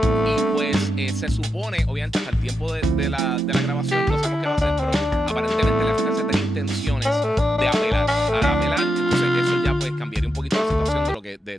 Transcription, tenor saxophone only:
X:1
M:4/4
L:1/16
Q:"Swing 16ths" 1/4=86
K:Am
V:1 name="Tenor saxophone"
A,6 z8 z2 | z6 G A E D D C D2 A,2- | A,6 z2 D A, D D A, D D A, | D2 F8 z2 A,2 D G |]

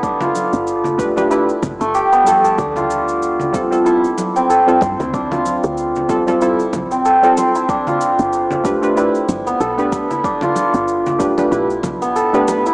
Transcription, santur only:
X:1
M:4/4
L:1/16
Q:"Swing 16ths" 1/4=94
K:Gmix
V:1 name="Santur"
D F4 z3 E z2 A, G B, A, A | D F4 z3 E z2 C A C c E | D F4 z3 E z2 C A C c E | D F4 z3 E z2 B, A B, B E |
D F4 z3 E z2 B, A B, B E |]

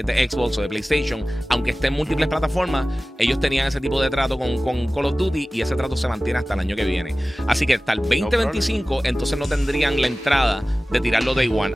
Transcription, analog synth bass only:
X:1
M:4/4
L:1/16
Q:1/4=102
K:A
V:1 name="Analog synth bass" clef=bass
A,,,2 A,,,3 z A,,,2 A,,,2 A,,,2 G,,,2 G,,,2 | A,,,2 A,,,3 z A,,,2 A,,,2 A,,,2 G,,,2 C,,2 | D,,2 D,,3 z D,,2 D,,2 D,,2 C,,2 B,,,2 | C,,2 C,,3 z C,,2 C,,2 C,,2 B,,,2 G,,,2 |
A,,,2 A,,,3 z A,,,2 A,,,2 A,,,2 G,,,2 G,,,2 |]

